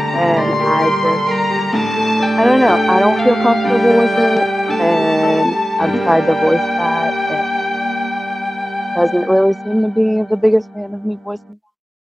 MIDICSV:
0, 0, Header, 1, 6, 480
1, 0, Start_track
1, 0, Key_signature, -2, "minor"
1, 0, Tempo, 916031
1, 916, Time_signature, 4, 2, 24, 8
1, 916, Tempo, 952381
1, 1876, Tempo, 1032702
1, 2356, Tempo, 1117318
1, 2836, Tempo, 1084991
1, 5369, End_track
2, 0, Start_track
2, 0, Title_t, "Violin"
2, 0, Program_c, 0, 40
2, 0, Note_on_c, 0, 82, 101
2, 193, Note_on_c, 0, 84, 116
2, 201, Note_off_c, 0, 82, 0
2, 688, Note_on_c, 0, 82, 123
2, 696, Note_off_c, 0, 84, 0
2, 919, Note_off_c, 0, 82, 0
2, 922, Note_on_c, 0, 81, 127
2, 1156, Note_on_c, 0, 79, 127
2, 1164, Note_off_c, 0, 81, 0
2, 1643, Note_on_c, 0, 77, 123
2, 1650, Note_off_c, 0, 79, 0
2, 1881, Note_off_c, 0, 77, 0
2, 1884, Note_on_c, 0, 79, 127
2, 2364, Note_on_c, 0, 81, 110
2, 2370, Note_off_c, 0, 79, 0
2, 2837, Note_off_c, 0, 81, 0
2, 2840, Note_on_c, 0, 79, 102
2, 4323, Note_off_c, 0, 79, 0
2, 5369, End_track
3, 0, Start_track
3, 0, Title_t, "Harp"
3, 0, Program_c, 1, 46
3, 0, Note_on_c, 1, 67, 106
3, 0, Note_on_c, 1, 74, 74
3, 0, Note_on_c, 1, 79, 63
3, 68, Note_off_c, 1, 79, 0
3, 74, Note_on_c, 1, 79, 68
3, 183, Note_off_c, 1, 74, 0
3, 189, Note_on_c, 1, 74, 87
3, 311, Note_on_c, 1, 70, 84
3, 420, Note_off_c, 1, 67, 0
3, 427, Note_on_c, 1, 67, 116
3, 540, Note_off_c, 1, 74, 0
3, 546, Note_on_c, 1, 74, 82
3, 661, Note_off_c, 1, 79, 0
3, 668, Note_on_c, 1, 79, 81
3, 912, Note_on_c, 1, 62, 121
3, 934, Note_off_c, 1, 70, 0
3, 1025, Note_off_c, 1, 67, 0
3, 1031, Note_on_c, 1, 67, 75
3, 1146, Note_on_c, 1, 69, 87
3, 1377, Note_off_c, 1, 62, 0
3, 1383, Note_on_c, 1, 62, 116
3, 1499, Note_off_c, 1, 67, 0
3, 1505, Note_on_c, 1, 67, 90
3, 1623, Note_off_c, 1, 69, 0
3, 1629, Note_on_c, 1, 69, 79
3, 1868, Note_off_c, 1, 62, 0
3, 1874, Note_on_c, 1, 62, 116
3, 1986, Note_off_c, 1, 74, 0
3, 1991, Note_on_c, 1, 74, 77
3, 2105, Note_off_c, 1, 69, 0
3, 2111, Note_on_c, 1, 69, 78
3, 2228, Note_off_c, 1, 67, 0
3, 2233, Note_on_c, 1, 67, 73
3, 2351, Note_off_c, 1, 62, 0
3, 2356, Note_on_c, 1, 62, 114
3, 2468, Note_off_c, 1, 69, 0
3, 2473, Note_on_c, 1, 69, 65
3, 2566, Note_off_c, 1, 79, 0
3, 2590, Note_off_c, 1, 74, 0
3, 2595, Note_on_c, 1, 74, 62
3, 2855, Note_off_c, 1, 69, 0
3, 3950, Note_off_c, 1, 67, 0
3, 4067, Note_off_c, 1, 62, 0
3, 4314, Note_off_c, 1, 74, 0
3, 5369, End_track
4, 0, Start_track
4, 0, Title_t, "Ambient pad"
4, 0, Program_c, 2, 92
4, 0, Note_on_c, 2, 55, 84
4, 0, Note_on_c, 2, 67, 87
4, 0, Note_on_c, 2, 74, 81
4, 895, Note_off_c, 2, 67, 0
4, 895, Note_off_c, 2, 74, 0
4, 896, Note_off_c, 2, 55, 0
4, 915, Note_on_c, 2, 67, 93
4, 915, Note_on_c, 2, 74, 99
4, 917, Note_on_c, 2, 69, 105
4, 2819, Note_off_c, 2, 67, 0
4, 2819, Note_off_c, 2, 74, 0
4, 2837, Note_off_c, 2, 69, 0
4, 2839, Note_on_c, 2, 58, 93
4, 2839, Note_on_c, 2, 67, 91
4, 2839, Note_on_c, 2, 74, 99
4, 4322, Note_off_c, 2, 58, 0
4, 4322, Note_off_c, 2, 67, 0
4, 4322, Note_off_c, 2, 74, 0
4, 5369, End_track
5, 0, Start_track
5, 0, Title_t, "Grand piano"
5, 0, Program_c, 3, 0
5, 0, Control_c, 3, 64, 127
5, 0, Note_on_c, 3, 43, 85
5, 0, Note_on_c, 3, 50, 67
5, 0, Note_on_c, 3, 58, 54
5, 0, Note_on_c, 3, 67, 68
5, 0, Note_on_c, 3, 69, 58
5, 0, Note_on_c, 3, 70, 66
5, 0, Note_on_c, 3, 74, 65
5, 72, Note_on_c, 3, 46, 59
5, 146, Note_off_c, 3, 50, 0
5, 190, Note_off_c, 3, 74, 0
5, 190, Note_on_c, 3, 74, 84
5, 263, Note_off_c, 3, 46, 0
5, 314, Note_off_c, 3, 67, 0
5, 314, Note_on_c, 3, 67, 77
5, 382, Note_off_c, 3, 74, 0
5, 427, Note_off_c, 3, 70, 0
5, 427, Note_on_c, 3, 70, 76
5, 505, Note_off_c, 3, 67, 0
5, 551, Note_off_c, 3, 69, 0
5, 551, Note_on_c, 3, 69, 66
5, 623, Note_off_c, 3, 70, 0
5, 662, Note_on_c, 3, 70, 89
5, 673, Note_off_c, 3, 69, 0
5, 789, Note_on_c, 3, 67, 69
5, 862, Note_off_c, 3, 70, 0
5, 905, Note_on_c, 3, 45, 106
5, 913, Note_off_c, 3, 67, 0
5, 926, Control_c, 3, 64, 0
5, 928, Note_off_c, 3, 43, 0
5, 928, Note_off_c, 3, 58, 0
5, 1022, Control_c, 3, 64, 127
5, 1023, Note_on_c, 3, 57, 75
5, 1143, Note_on_c, 3, 74, 90
5, 1216, Note_off_c, 3, 57, 0
5, 1262, Note_on_c, 3, 67, 78
5, 1336, Note_off_c, 3, 74, 0
5, 1384, Note_on_c, 3, 69, 89
5, 1457, Note_off_c, 3, 67, 0
5, 1505, Note_on_c, 3, 67, 69
5, 1579, Note_off_c, 3, 69, 0
5, 1627, Note_on_c, 3, 69, 69
5, 1628, Note_off_c, 3, 67, 0
5, 1753, Note_on_c, 3, 67, 78
5, 1826, Note_off_c, 3, 69, 0
5, 1851, Note_off_c, 3, 45, 0
5, 1871, Note_on_c, 3, 55, 78
5, 1946, Note_off_c, 3, 67, 0
5, 1984, Note_on_c, 3, 57, 72
5, 2062, Note_off_c, 3, 55, 0
5, 2106, Note_on_c, 3, 74, 74
5, 2180, Note_off_c, 3, 57, 0
5, 2225, Note_on_c, 3, 67, 72
5, 2304, Note_off_c, 3, 74, 0
5, 2352, Note_on_c, 3, 69, 61
5, 2423, Note_off_c, 3, 67, 0
5, 2466, Note_on_c, 3, 67, 60
5, 2544, Note_off_c, 3, 69, 0
5, 2589, Note_on_c, 3, 69, 72
5, 2592, Note_off_c, 3, 67, 0
5, 2716, Note_on_c, 3, 67, 50
5, 2786, Note_off_c, 3, 69, 0
5, 2833, Note_on_c, 3, 43, 69
5, 2836, Note_off_c, 3, 67, 0
5, 2846, Control_c, 3, 64, 0
5, 2860, Note_on_c, 3, 55, 70
5, 2894, Note_on_c, 3, 58, 78
5, 2923, Note_on_c, 3, 67, 71
5, 2947, Control_c, 3, 64, 127
5, 2957, Note_on_c, 3, 74, 65
5, 2986, Note_on_c, 3, 79, 68
5, 4316, Note_off_c, 3, 43, 0
5, 4344, Note_off_c, 3, 55, 0
5, 4377, Note_off_c, 3, 58, 0
5, 4406, Note_off_c, 3, 67, 0
5, 4440, Note_off_c, 3, 74, 0
5, 4469, Note_off_c, 3, 79, 0
5, 5369, End_track
6, 0, Start_track
6, 0, Title_t, "Cello"
6, 0, Program_c, 4, 42
6, 0, Note_on_c, 4, 57, 80
6, 427, Note_on_c, 4, 55, 96
6, 435, Note_off_c, 4, 57, 0
6, 666, Note_off_c, 4, 55, 0
6, 669, Note_on_c, 4, 55, 89
6, 909, Note_off_c, 4, 55, 0
6, 914, Note_on_c, 4, 57, 94
6, 1377, Note_off_c, 4, 57, 0
6, 1384, Note_on_c, 4, 57, 115
6, 1879, Note_on_c, 4, 55, 109
6, 1886, Note_off_c, 4, 57, 0
6, 2118, Note_on_c, 4, 58, 90
6, 2125, Note_off_c, 4, 55, 0
6, 2362, Note_on_c, 4, 57, 86
6, 2368, Note_off_c, 4, 58, 0
6, 2733, Note_off_c, 4, 57, 0
6, 2839, Note_on_c, 4, 58, 81
6, 4323, Note_off_c, 4, 58, 0
6, 5369, End_track
0, 0, End_of_file